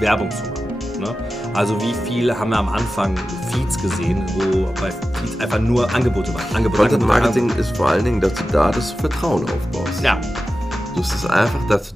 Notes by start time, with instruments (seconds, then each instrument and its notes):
Already playing: analog synth bass C#2, ambient pad C#3 G#3 A#3 G#4, bansuri F5
0.06 analog polysynth C#4 F4 G#4 C5, closed hi-hat, mid tom
0.19 analog synth bass A#2, synth pluck A#3, mid tom
0.31 synth pluck G#3, bansuri D#5, open hi-hat, mid tom
0.45 closed hi-hat, mid tom
0.55 analog synth bass A#1, analog polysynth C#4 F4 G#4 C5, closed hi-hat, mid tom
0.63 mid tom
0.69 synth pluck A#3, mid tom
0.75 mid tom
0.81 analog synth bass A#1, analog polysynth C#4 F4 G#4 C5, open hi-hat, mid tom
0.87 mid tom
0.94 synth pluck A#3, closed hi-hat, mid tom
1.00 mid tom
1.05 analog polysynth C#4 F4 G#4 C5, bansuri D#5, closed hi-hat, mid tom
1.12 mid tom
1.19 analog synth bass A#1, synth pluck A#3, mid tom
1.25 mid tom
1.30 analog polysynth C#4 F4 G#4 C5, bansuri F5, open hi-hat, mid tom
1.37 mid tom
1.44 analog synth bass A#2, synth pluck A#3, closed hi-hat, mid tom
1.49 mid tom
1.55 analog polysynth C#4 F4 G#4 C5, bansuri A#5, closed hi-hat, mid tom
1.62 mid tom
1.69 synth pluck A#3, closed hi-hat, mid tom
1.74 mid tom
1.80 analog polysynth C#4 F4 G#4 C5, bansuri D#5, open hi-hat, mid tom
1.87 mid tom
1.93 analog synth bass C#2, synth pluck A#3, closed hi-hat, mid tom
1.99 mid tom
2.05 analog polysynth C#4 F4 G#4 C5, high tom
2.18 high tom
2.30 analog polysynth C#4 F4 G#4 C5, mid tom
2.43 mid tom
2.54 analog synth bass A#1, ambient pad C#3 G#3 A#3 F4, analog polysynth C#4 F4 G#4 C5, bansuri A#5, kick, closed hi-hat, shaker
2.68 synth pluck A#3, shaker
2.79 analog synth bass A#1, synth pluck G#3, clap, open hi-hat, shaker
2.93 closed hi-hat, shaker
3.03 synth pluck C#4, bansuri G#5, kick, closed hi-hat, shaker
3.17 analog synth bass A#1, clap, shaker
3.29 synth pluck F3, open hi-hat, shaker
3.42 analog synth bass A#2, closed hi-hat, shaker
3.53 synth pluck F4, bansuri A#5, kick, clap, closed hi-hat, mid tom, shaker
3.67 synth pluck F3, shaker
3.78 analog synth bass F2, open hi-hat, shaker
3.92 synth pluck G#3, clap, closed hi-hat, shaker
4.02 analog polysynth C#4 F4 G#4 C5, bansuri G#5, kick, closed hi-hat, mid tom, shaker
4.16 synth pluck A#3, shaker
4.28 analog synth bass A#1, synth pluck G#3, open hi-hat, shaker
4.41 clap, closed hi-hat, shaker
4.52 analog synth bass A#1, analog polysynth C#4 F4 G#4 C5, synth pluck C#4, bansuri F5, kick, closed hi-hat, shaker
4.66 shaker
4.77 analog synth bass A#1, synth pluck F3, clap, open hi-hat, shaker
4.91 closed hi-hat, shaker
5.02 synth pluck F4, kick, closed hi-hat, shaker
5.16 analog synth bass A#1, synth pluck F3, clap, shaker
5.27 open hi-hat, shaker
5.40 analog synth bass A#2, synth pluck G#3, closed hi-hat, shaker
5.51 kick, clap, closed hi-hat, shaker
5.65 synth pluck A#3, shaker
5.76 analog synth bass F2, synth pluck G#3, bansuri D#5, open hi-hat, shaker
5.90 clap, closed hi-hat, mid tom, shaker
6.01 analog polysynth C#4 F4 G#4 C5, synth pluck C#4, bansuri F5, kick, closed hi-hat, shaker
6.14 shaker
6.26 analog synth bass A#1, synth pluck F3, open hi-hat, shaker
6.40 clap, closed hi-hat, shaker
6.51 analog synth bass A#1, analog polysynth C#4 F4 G#4 C5, synth pluck F4, bansuri A#5, kick, closed hi-hat, shaker
6.65 synth pluck F3, shaker
6.75 analog synth bass A#1, clap, open hi-hat, shaker
6.88 synth pluck G#3, closed hi-hat, shaker
7.00 bansuri G#5, kick, closed hi-hat, shaker
7.14 analog synth bass A#1, synth pluck A#3, clap, shaker
7.24 synth pluck G#3, open hi-hat, shaker
7.38 analog synth bass A#2, closed hi-hat, shaker
7.50 synth pluck C#4, bansuri F5, kick, clap, closed hi-hat, mid tom, shaker
7.55 bansuri D#5
7.63 shaker
7.75 analog synth bass F2, synth pluck F3, open hi-hat, shaker
7.87 clap, closed hi-hat, shaker
7.99 analog polysynth C#4 F4 G#4 C5, synth pluck F4, bansuri G#5, kick, closed hi-hat, mid tom, shaker
8.04 bansuri F5
8.13 synth pluck F3, shaker
8.24 analog synth bass A#1, open hi-hat, shaker
8.37 synth pluck G#3, clap, closed hi-hat, shaker
8.48 analog synth bass A#1, analog polysynth C#4 F4 G#4 C5, bansuri F5, kick, closed hi-hat, shaker
8.62 synth pluck A#3, shaker
8.74 analog synth bass A#1, synth pluck G#3, clap, open hi-hat, shaker
8.87 closed hi-hat, shaker
8.98 synth pluck C#4, kick, closed hi-hat, shaker
9.12 analog synth bass A#1, clap, shaker
9.23 synth pluck F3, open hi-hat, shaker
9.37 analog synth bass A#2, closed hi-hat, shaker
9.48 synth pluck F4, kick, clap, closed hi-hat, shaker
9.62 synth pluck F3, shaker
9.73 analog synth bass F2, bansuri D#5, open hi-hat, shaker
9.86 synth pluck C#4, clap, closed hi-hat, mid tom, shaker
9.97 analog synth bass C#2, analog polysynth C#4 F4 G#4 C5, synth pluck A#4, bansuri F5, kick, closed hi-hat, shaker
10.12 synth pluck D#4, shaker
10.23 analog synth bass F1, synth pluck G#3, open hi-hat, shaker
10.36 analog synth bass F1, clap, closed hi-hat, shaker
10.47 analog synth bass A#1, analog polysynth C#4 F4 G#4 C5, ambient pad G#4, bansuri A#5, kick, closed hi-hat, shaker
10.61 synth pluck A#3, shaker
10.72 analog synth bass A#1, synth pluck G#3, clap, open hi-hat, shaker
10.86 closed hi-hat, shaker
10.96 synth pluck C#4, bansuri G#5, kick, closed hi-hat, shaker
11.10 analog synth bass A#1, clap, shaker
11.21 synth pluck F3, open hi-hat, shaker
11.35 analog synth bass A#2, closed hi-hat, shaker
11.46 synth pluck F4, bansuri A#5, kick, clap, closed hi-hat, mid tom, shaker
11.60 synth pluck F3, shaker
11.71 analog synth bass F2, open hi-hat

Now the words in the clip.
Werbung zu machen. Ne? Also wie viel haben wir am Anfang Feeds gesehen, wo bei Feeds einfach nur Angebote waren. Angebot, Content Angebot, Marketing ist vor allen Dingen dazu da, dass du Vertrauen aufbaust. Ja, Du es ist einfach dazu